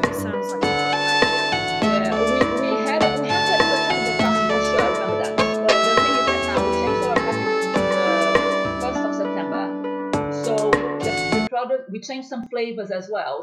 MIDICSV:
0, 0, Header, 1, 5, 480
1, 0, Start_track
1, 0, Key_signature, 2, "major"
1, 0, Tempo, 594059
1, 508, Time_signature, 4, 2, 24, 8
1, 9269, End_track
2, 0, Start_track
2, 0, Title_t, "Violin"
2, 0, Program_c, 0, 40
2, 507, Note_on_c, 0, 78, 96
2, 752, Note_on_c, 0, 81, 116
2, 764, Note_off_c, 0, 78, 0
2, 1230, Note_on_c, 0, 78, 95
2, 1242, Note_off_c, 0, 81, 0
2, 1469, Note_off_c, 0, 78, 0
2, 1477, Note_on_c, 0, 76, 88
2, 1583, Note_off_c, 0, 76, 0
2, 1710, Note_on_c, 0, 74, 79
2, 2157, Note_off_c, 0, 74, 0
2, 2434, Note_on_c, 0, 78, 91
2, 2540, Note_off_c, 0, 78, 0
2, 2667, Note_on_c, 0, 81, 116
2, 3151, Note_on_c, 0, 78, 101
2, 3163, Note_off_c, 0, 81, 0
2, 3393, Note_on_c, 0, 76, 95
2, 3405, Note_off_c, 0, 78, 0
2, 3634, Note_on_c, 0, 74, 82
2, 3646, Note_off_c, 0, 76, 0
2, 4111, Note_off_c, 0, 74, 0
2, 4353, Note_on_c, 0, 73, 99
2, 4460, Note_off_c, 0, 73, 0
2, 4595, Note_on_c, 0, 76, 126
2, 5072, Note_on_c, 0, 73, 104
2, 5084, Note_off_c, 0, 76, 0
2, 5307, Note_on_c, 0, 71, 94
2, 5319, Note_off_c, 0, 73, 0
2, 5782, Note_off_c, 0, 71, 0
2, 5787, Note_on_c, 0, 69, 87
2, 6263, Note_on_c, 0, 74, 85
2, 6275, Note_off_c, 0, 69, 0
2, 7226, Note_off_c, 0, 74, 0
2, 8907, Note_on_c, 0, 78, 92
2, 9269, Note_off_c, 0, 78, 0
2, 9269, End_track
3, 0, Start_track
3, 0, Title_t, "Harp"
3, 0, Program_c, 1, 46
3, 0, Note_on_c, 1, 55, 83
3, 0, Note_on_c, 1, 57, 74
3, 0, Note_on_c, 1, 64, 60
3, 0, Note_on_c, 1, 67, 56
3, 0, Note_on_c, 1, 69, 68
3, 0, Note_on_c, 1, 71, 67
3, 29, Note_on_c, 1, 62, 55
3, 124, Note_off_c, 1, 69, 0
3, 265, Note_off_c, 1, 71, 0
3, 268, Note_on_c, 1, 71, 66
3, 279, Note_off_c, 1, 57, 0
3, 508, Note_on_c, 1, 50, 80
3, 513, Note_on_c, 1, 69, 74
3, 548, Note_off_c, 1, 55, 0
3, 621, Note_off_c, 1, 67, 0
3, 748, Note_on_c, 1, 66, 57
3, 985, Note_off_c, 1, 64, 0
3, 988, Note_on_c, 1, 64, 54
3, 1225, Note_off_c, 1, 66, 0
3, 1228, Note_on_c, 1, 66, 55
3, 1469, Note_on_c, 1, 57, 75
3, 1707, Note_off_c, 1, 69, 0
3, 1710, Note_on_c, 1, 69, 66
3, 1924, Note_off_c, 1, 71, 0
3, 1946, Note_off_c, 1, 64, 0
3, 1949, Note_on_c, 1, 64, 55
3, 2186, Note_off_c, 1, 69, 0
3, 2190, Note_on_c, 1, 69, 67
3, 2419, Note_off_c, 1, 50, 0
3, 2428, Note_on_c, 1, 50, 81
3, 2430, Note_off_c, 1, 69, 0
3, 2433, Note_on_c, 1, 69, 65
3, 2664, Note_off_c, 1, 66, 0
3, 2667, Note_on_c, 1, 66, 58
3, 2904, Note_off_c, 1, 64, 0
3, 2907, Note_on_c, 1, 64, 59
3, 3144, Note_off_c, 1, 66, 0
3, 3147, Note_on_c, 1, 66, 64
3, 3384, Note_off_c, 1, 57, 0
3, 3388, Note_on_c, 1, 57, 75
3, 3626, Note_off_c, 1, 69, 0
3, 3629, Note_on_c, 1, 69, 66
3, 3864, Note_off_c, 1, 64, 0
3, 3867, Note_on_c, 1, 64, 63
3, 3873, Note_off_c, 1, 62, 0
3, 4106, Note_off_c, 1, 69, 0
3, 4109, Note_on_c, 1, 69, 63
3, 4348, Note_on_c, 1, 45, 84
3, 4349, Note_off_c, 1, 69, 0
3, 4352, Note_on_c, 1, 69, 72
3, 4388, Note_off_c, 1, 50, 0
3, 4588, Note_on_c, 1, 67, 62
3, 4637, Note_off_c, 1, 66, 0
3, 4828, Note_on_c, 1, 61, 54
3, 5064, Note_off_c, 1, 67, 0
3, 5067, Note_on_c, 1, 67, 62
3, 5308, Note_on_c, 1, 55, 77
3, 5546, Note_off_c, 1, 69, 0
3, 5549, Note_on_c, 1, 69, 69
3, 5786, Note_off_c, 1, 61, 0
3, 5789, Note_on_c, 1, 61, 58
3, 6026, Note_off_c, 1, 69, 0
3, 6029, Note_on_c, 1, 69, 69
3, 6266, Note_off_c, 1, 55, 0
3, 6269, Note_on_c, 1, 55, 83
3, 6273, Note_on_c, 1, 71, 71
3, 6308, Note_off_c, 1, 45, 0
3, 6505, Note_off_c, 1, 64, 0
3, 6509, Note_on_c, 1, 64, 56
3, 6749, Note_on_c, 1, 62, 59
3, 6798, Note_off_c, 1, 61, 0
3, 6986, Note_off_c, 1, 64, 0
3, 6989, Note_on_c, 1, 64, 59
3, 7227, Note_off_c, 1, 62, 0
3, 7230, Note_on_c, 1, 62, 77
3, 7466, Note_off_c, 1, 71, 0
3, 7469, Note_on_c, 1, 71, 71
3, 7706, Note_off_c, 1, 62, 0
3, 7709, Note_on_c, 1, 62, 58
3, 7804, Note_off_c, 1, 69, 0
3, 7947, Note_off_c, 1, 71, 0
3, 7950, Note_on_c, 1, 71, 63
3, 7960, Note_off_c, 1, 57, 0
3, 8191, Note_on_c, 1, 50, 82
3, 8228, Note_off_c, 1, 55, 0
3, 8300, Note_off_c, 1, 67, 0
3, 8430, Note_on_c, 1, 66, 58
3, 8668, Note_off_c, 1, 62, 0
3, 8671, Note_on_c, 1, 62, 57
3, 8906, Note_off_c, 1, 66, 0
3, 8909, Note_on_c, 1, 66, 58
3, 9100, Note_off_c, 1, 64, 0
3, 9149, Note_on_c, 1, 57, 74
3, 9269, Note_off_c, 1, 50, 0
3, 9269, Note_off_c, 1, 57, 0
3, 9269, Note_off_c, 1, 62, 0
3, 9269, Note_off_c, 1, 66, 0
3, 9269, Note_off_c, 1, 71, 0
3, 9269, End_track
4, 0, Start_track
4, 0, Title_t, "Sub bass"
4, 0, Program_c, 2, 38
4, 0, Note_on_c, 2, 31, 86
4, 109, Note_off_c, 2, 31, 0
4, 145, Note_on_c, 2, 43, 95
4, 243, Note_off_c, 2, 43, 0
4, 508, Note_on_c, 2, 38, 90
4, 604, Note_off_c, 2, 38, 0
4, 1227, Note_on_c, 2, 33, 89
4, 1324, Note_off_c, 2, 33, 0
4, 1348, Note_on_c, 2, 33, 85
4, 1706, Note_on_c, 2, 38, 86
4, 1718, Note_off_c, 2, 33, 0
4, 2029, Note_off_c, 2, 38, 0
4, 2068, Note_on_c, 2, 26, 86
4, 2164, Note_off_c, 2, 26, 0
4, 2428, Note_on_c, 2, 38, 93
4, 2524, Note_off_c, 2, 38, 0
4, 3148, Note_on_c, 2, 33, 89
4, 3244, Note_off_c, 2, 33, 0
4, 3267, Note_on_c, 2, 33, 99
4, 3625, Note_on_c, 2, 38, 86
4, 3637, Note_off_c, 2, 33, 0
4, 3948, Note_off_c, 2, 38, 0
4, 3987, Note_on_c, 2, 26, 89
4, 4084, Note_off_c, 2, 26, 0
4, 4347, Note_on_c, 2, 33, 99
4, 4443, Note_off_c, 2, 33, 0
4, 5065, Note_on_c, 2, 40, 83
4, 5163, Note_off_c, 2, 40, 0
4, 5186, Note_on_c, 2, 40, 98
4, 5548, Note_on_c, 2, 33, 88
4, 5560, Note_off_c, 2, 40, 0
4, 5870, Note_off_c, 2, 33, 0
4, 5908, Note_on_c, 2, 45, 97
4, 6004, Note_off_c, 2, 45, 0
4, 6267, Note_on_c, 2, 31, 98
4, 6363, Note_off_c, 2, 31, 0
4, 6986, Note_on_c, 2, 38, 93
4, 7083, Note_off_c, 2, 38, 0
4, 7105, Note_on_c, 2, 38, 91
4, 7227, Note_off_c, 2, 38, 0
4, 8188, Note_on_c, 2, 38, 99
4, 8284, Note_off_c, 2, 38, 0
4, 8908, Note_on_c, 2, 33, 93
4, 9004, Note_off_c, 2, 33, 0
4, 9027, Note_on_c, 2, 33, 99
4, 9269, Note_off_c, 2, 33, 0
4, 9269, End_track
5, 0, Start_track
5, 0, Title_t, "Drums"
5, 28, Note_on_c, 9, 36, 114
5, 28, Note_on_c, 9, 37, 88
5, 28, Note_on_c, 9, 45, 66
5, 36, Note_on_c, 9, 82, 57
5, 58, Note_off_c, 9, 45, 0
5, 58, Note_on_c, 9, 45, 53
5, 87, Note_off_c, 9, 45, 0
5, 87, Note_on_c, 9, 45, 44
5, 109, Note_off_c, 9, 36, 0
5, 109, Note_off_c, 9, 37, 0
5, 116, Note_off_c, 9, 45, 0
5, 116, Note_on_c, 9, 45, 36
5, 117, Note_off_c, 9, 82, 0
5, 152, Note_on_c, 9, 82, 32
5, 197, Note_off_c, 9, 45, 0
5, 232, Note_off_c, 9, 82, 0
5, 394, Note_on_c, 9, 82, 64
5, 475, Note_off_c, 9, 82, 0
5, 508, Note_on_c, 9, 36, 107
5, 509, Note_on_c, 9, 45, 73
5, 516, Note_on_c, 9, 82, 52
5, 589, Note_off_c, 9, 36, 0
5, 589, Note_off_c, 9, 45, 0
5, 597, Note_off_c, 9, 82, 0
5, 636, Note_on_c, 9, 82, 32
5, 716, Note_off_c, 9, 82, 0
5, 874, Note_on_c, 9, 82, 63
5, 955, Note_off_c, 9, 82, 0
5, 987, Note_on_c, 9, 37, 91
5, 989, Note_on_c, 9, 36, 104
5, 994, Note_on_c, 9, 82, 54
5, 1068, Note_off_c, 9, 37, 0
5, 1069, Note_off_c, 9, 36, 0
5, 1075, Note_off_c, 9, 82, 0
5, 1115, Note_on_c, 9, 82, 32
5, 1196, Note_off_c, 9, 82, 0
5, 1229, Note_on_c, 9, 45, 75
5, 1310, Note_off_c, 9, 45, 0
5, 1356, Note_on_c, 9, 82, 65
5, 1437, Note_off_c, 9, 82, 0
5, 1469, Note_on_c, 9, 36, 100
5, 1477, Note_on_c, 9, 82, 53
5, 1550, Note_off_c, 9, 36, 0
5, 1558, Note_off_c, 9, 82, 0
5, 1656, Note_on_c, 9, 82, 35
5, 1736, Note_off_c, 9, 82, 0
5, 1834, Note_on_c, 9, 82, 65
5, 1914, Note_off_c, 9, 82, 0
5, 1947, Note_on_c, 9, 37, 92
5, 1947, Note_on_c, 9, 45, 75
5, 1949, Note_on_c, 9, 36, 103
5, 1954, Note_on_c, 9, 82, 52
5, 2028, Note_off_c, 9, 37, 0
5, 2028, Note_off_c, 9, 45, 0
5, 2029, Note_off_c, 9, 36, 0
5, 2035, Note_off_c, 9, 82, 0
5, 2074, Note_on_c, 9, 82, 33
5, 2155, Note_off_c, 9, 82, 0
5, 2314, Note_on_c, 9, 82, 57
5, 2395, Note_off_c, 9, 82, 0
5, 2429, Note_on_c, 9, 36, 100
5, 2435, Note_on_c, 9, 82, 50
5, 2510, Note_off_c, 9, 36, 0
5, 2515, Note_off_c, 9, 82, 0
5, 2555, Note_on_c, 9, 82, 33
5, 2636, Note_off_c, 9, 82, 0
5, 2668, Note_on_c, 9, 45, 81
5, 2748, Note_off_c, 9, 45, 0
5, 2796, Note_on_c, 9, 82, 63
5, 2876, Note_off_c, 9, 82, 0
5, 2908, Note_on_c, 9, 37, 89
5, 2909, Note_on_c, 9, 36, 96
5, 2916, Note_on_c, 9, 82, 50
5, 2989, Note_off_c, 9, 36, 0
5, 2989, Note_off_c, 9, 37, 0
5, 2997, Note_off_c, 9, 82, 0
5, 3036, Note_on_c, 9, 82, 30
5, 3117, Note_off_c, 9, 82, 0
5, 3277, Note_on_c, 9, 82, 62
5, 3357, Note_off_c, 9, 82, 0
5, 3388, Note_on_c, 9, 36, 102
5, 3388, Note_on_c, 9, 45, 77
5, 3395, Note_on_c, 9, 82, 49
5, 3468, Note_off_c, 9, 45, 0
5, 3469, Note_off_c, 9, 36, 0
5, 3476, Note_off_c, 9, 82, 0
5, 3514, Note_on_c, 9, 82, 33
5, 3595, Note_off_c, 9, 82, 0
5, 3754, Note_on_c, 9, 82, 67
5, 3835, Note_off_c, 9, 82, 0
5, 3867, Note_on_c, 9, 37, 83
5, 3868, Note_on_c, 9, 36, 103
5, 3875, Note_on_c, 9, 82, 53
5, 3948, Note_off_c, 9, 36, 0
5, 3948, Note_off_c, 9, 37, 0
5, 3956, Note_off_c, 9, 82, 0
5, 3996, Note_on_c, 9, 82, 32
5, 4076, Note_off_c, 9, 82, 0
5, 4108, Note_on_c, 9, 45, 76
5, 4189, Note_off_c, 9, 45, 0
5, 4237, Note_on_c, 9, 82, 60
5, 4317, Note_off_c, 9, 82, 0
5, 4347, Note_on_c, 9, 36, 93
5, 4356, Note_on_c, 9, 82, 46
5, 4428, Note_off_c, 9, 36, 0
5, 4436, Note_off_c, 9, 82, 0
5, 4476, Note_on_c, 9, 82, 33
5, 4556, Note_off_c, 9, 82, 0
5, 4715, Note_on_c, 9, 82, 64
5, 4796, Note_off_c, 9, 82, 0
5, 4827, Note_on_c, 9, 36, 98
5, 4827, Note_on_c, 9, 37, 97
5, 4827, Note_on_c, 9, 45, 83
5, 4835, Note_on_c, 9, 82, 54
5, 4908, Note_off_c, 9, 36, 0
5, 4908, Note_off_c, 9, 37, 0
5, 4908, Note_off_c, 9, 45, 0
5, 4915, Note_off_c, 9, 82, 0
5, 4955, Note_on_c, 9, 82, 28
5, 5036, Note_off_c, 9, 82, 0
5, 5195, Note_on_c, 9, 82, 60
5, 5276, Note_off_c, 9, 82, 0
5, 5307, Note_on_c, 9, 36, 103
5, 5316, Note_on_c, 9, 82, 52
5, 5388, Note_off_c, 9, 36, 0
5, 5396, Note_off_c, 9, 82, 0
5, 5435, Note_on_c, 9, 82, 34
5, 5516, Note_off_c, 9, 82, 0
5, 5547, Note_on_c, 9, 45, 81
5, 5628, Note_off_c, 9, 45, 0
5, 5675, Note_on_c, 9, 82, 59
5, 5756, Note_off_c, 9, 82, 0
5, 5787, Note_on_c, 9, 36, 94
5, 5788, Note_on_c, 9, 37, 88
5, 5796, Note_on_c, 9, 82, 50
5, 5868, Note_off_c, 9, 36, 0
5, 5869, Note_off_c, 9, 37, 0
5, 5877, Note_off_c, 9, 82, 0
5, 5915, Note_on_c, 9, 82, 33
5, 5996, Note_off_c, 9, 82, 0
5, 6156, Note_on_c, 9, 82, 60
5, 6236, Note_off_c, 9, 82, 0
5, 6268, Note_on_c, 9, 36, 99
5, 6269, Note_on_c, 9, 45, 70
5, 6277, Note_on_c, 9, 82, 51
5, 6348, Note_off_c, 9, 36, 0
5, 6350, Note_off_c, 9, 45, 0
5, 6358, Note_off_c, 9, 82, 0
5, 6390, Note_on_c, 9, 37, 30
5, 6398, Note_on_c, 9, 82, 33
5, 6471, Note_off_c, 9, 37, 0
5, 6478, Note_off_c, 9, 82, 0
5, 6637, Note_on_c, 9, 82, 65
5, 6717, Note_off_c, 9, 82, 0
5, 6748, Note_on_c, 9, 36, 103
5, 6748, Note_on_c, 9, 37, 106
5, 6755, Note_on_c, 9, 82, 54
5, 6829, Note_off_c, 9, 36, 0
5, 6829, Note_off_c, 9, 37, 0
5, 6836, Note_off_c, 9, 82, 0
5, 6876, Note_on_c, 9, 82, 31
5, 6957, Note_off_c, 9, 82, 0
5, 6988, Note_on_c, 9, 45, 77
5, 7069, Note_off_c, 9, 45, 0
5, 7116, Note_on_c, 9, 82, 63
5, 7197, Note_off_c, 9, 82, 0
5, 8189, Note_on_c, 9, 36, 96
5, 8189, Note_on_c, 9, 45, 75
5, 8189, Note_on_c, 9, 46, 42
5, 8196, Note_on_c, 9, 82, 29
5, 8269, Note_off_c, 9, 45, 0
5, 8269, Note_off_c, 9, 46, 0
5, 8270, Note_off_c, 9, 36, 0
5, 8277, Note_off_c, 9, 82, 0
5, 8436, Note_on_c, 9, 82, 78
5, 8516, Note_off_c, 9, 82, 0
5, 8549, Note_on_c, 9, 46, 62
5, 8556, Note_on_c, 9, 82, 40
5, 8630, Note_off_c, 9, 46, 0
5, 8637, Note_off_c, 9, 82, 0
5, 8668, Note_on_c, 9, 36, 110
5, 8668, Note_on_c, 9, 37, 105
5, 8668, Note_on_c, 9, 46, 47
5, 8676, Note_on_c, 9, 82, 31
5, 8749, Note_off_c, 9, 36, 0
5, 8749, Note_off_c, 9, 37, 0
5, 8749, Note_off_c, 9, 46, 0
5, 8757, Note_off_c, 9, 82, 0
5, 8908, Note_on_c, 9, 45, 81
5, 8915, Note_on_c, 9, 82, 74
5, 8989, Note_off_c, 9, 45, 0
5, 8996, Note_off_c, 9, 82, 0
5, 9029, Note_on_c, 9, 46, 57
5, 9037, Note_on_c, 9, 82, 43
5, 9110, Note_off_c, 9, 46, 0
5, 9118, Note_off_c, 9, 82, 0
5, 9149, Note_on_c, 9, 36, 101
5, 9150, Note_on_c, 9, 46, 47
5, 9158, Note_on_c, 9, 82, 33
5, 9230, Note_off_c, 9, 36, 0
5, 9231, Note_off_c, 9, 46, 0
5, 9239, Note_off_c, 9, 82, 0
5, 9269, End_track
0, 0, End_of_file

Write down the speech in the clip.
It sounds like you've got a great strategy Yeah, we we had we had thirty percent in the past for Mm. sure. I remember that. But the thing is that now we changed our packaging in the first of September. So the the product we changed some flavors as well.